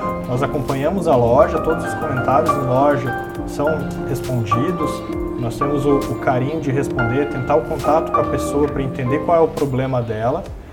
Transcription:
\new Staff \with { instrumentName = "Upright piano" } { \time 4/4 \key bes \major \tempo 4 = 104 << { <c'' c'''>2~ <c'' c'''>16 <d'' d'''>16 <ees'' ees'''>16 <f'' f'''>16 <g'' g'''>16 <ees'' ees'''>16 <f'' f'''>16 <ees'' ees'''>16 | <d'' d'''>4 <g'' g'''>4 <f'' f'''>4. <d'' d'''>8 | <c'' c'''>4. <d'' d'''>8 <c'' c'''>4. r8 | <f'' f'''>4. <ees'' ees'''>8 <d'' d'''>4. <c'' c'''>8 | } \\ { f,8 <a c' f'>4 <a c' f'>8 c,8 <a c' f'>4 <a c' f'>8 | bes,8 <f d' f'>4 <f d' f'>8 f,8 <f d' f'>4 <f d' f'>8 | a,8 <f ees' f'>4 <f ees' f'>8 a,8 <f ees' f'>4 <f ees' f'>8 | bes,8 <f d' f'>4 <f d' f'>8 ees,8 <ees c' g'>8 f,8 <ees c' a'>8 | } >> }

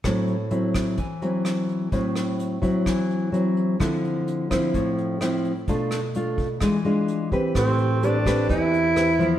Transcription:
<<
  \new Staff \with { instrumentName = "Tenor saxophone" } { \time 4/4 \key a \minor \tempo 4 = 128 r1 | r1 | r1 | r1 |
c'4 d'4 e'2 | }
  \new Staff \with { instrumentName = "Nylon-string guitar" } { \time 4/4 \key a \minor << { <fis c' e'>8 r8 <fis c' e'>4 r8 <fis c' e'>4. | <fis c' e'>4. <fis c' e'>4. <fis c' e'>4 | <f c' e'>4. <f c' e'>4. <f c' e'>8 r8 | <a d' f'>8 r8 <a d' f'>8 r8 <gis d' f'>8 <gis d' f'>4 <c' g' b'>8~ |
<c' g' b'>4 <c' g' b'>8 <c' g' b'>4. <c' g' b'>8 <f b e'>8 | } \\ { a,2 e2 | a,2 e2 | d2 a,2 | b,2 e2 |
a2 e2 | } >> }
  \new Staff \with { instrumentName = "Upright bass" } { \clef bass \time 4/4 \key a \minor r1 | r1 | r1 | r1 |
a,,2 e,2 | }
  \new DrumStaff \with { instrumentName = "Drums" } \drummode { \time 4/4 <hh bd ss>8 hh8 hh8 <hh bd ss>8 <hh bd>8 hh8 <hh ss>8 hh8 | <hh bd>8 <hh ss>8 hh8 <hh bd>8 <hh bd ss>8 hh8 hh8 hh8 | <hh bd ss>8 hh8 hh8 <hh bd ss>8 <hh bd>8 hh8 <hh ss>8 hh8 | <hh bd>8 <hh ss>8 hh8 <hh bd>8 <hh bd ss>8 hh8 hh8 <hh bd>8 |
<hh bd ss>8 hh8 hh8 <hh bd ss>8 <hh bd>8 hh8 <hh ss>8 hh8 | }
>>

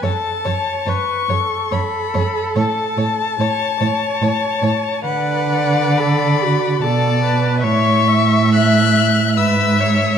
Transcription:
<<
  \new Staff \with { instrumentName = "Violin" } { \time 3/4 \key a \major \tempo 4 = 72 a''4 cis'''4 b''4 | a''2. | fis''4 b''4 a''4 | cis'''4 fis'''4 e'''4 | }
  \new Staff \with { instrumentName = "Violin" } { \time 3/4 \key a \major cis''8 cis''8 cis''8 cis''8 cis''8 cis''8 | cis''8 cis''8 cis''8 cis''8 cis''8 cis''8 | d''2 d''4 | e''2 e''4 | }
  \new Staff \with { instrumentName = "Viola" } { \time 3/4 \key a \major a'8 cis''8 b'8 a'4.~ | a'4 cis''8 cis''4. | b'4 a'8 fis'8 a'8 b'8 | cis''8 e''4. b'8 cis''8 | }
  \new Staff \with { instrumentName = "Cello" } { \clef bass \time 3/4 \key a \major fis,8 fis,8 fis,8 fis,8 fis,8 fis,8 | a,8 a,8 a,8 a,8 a,8 a,8 | d2 b,4 | a,2 gis,4 | }
>>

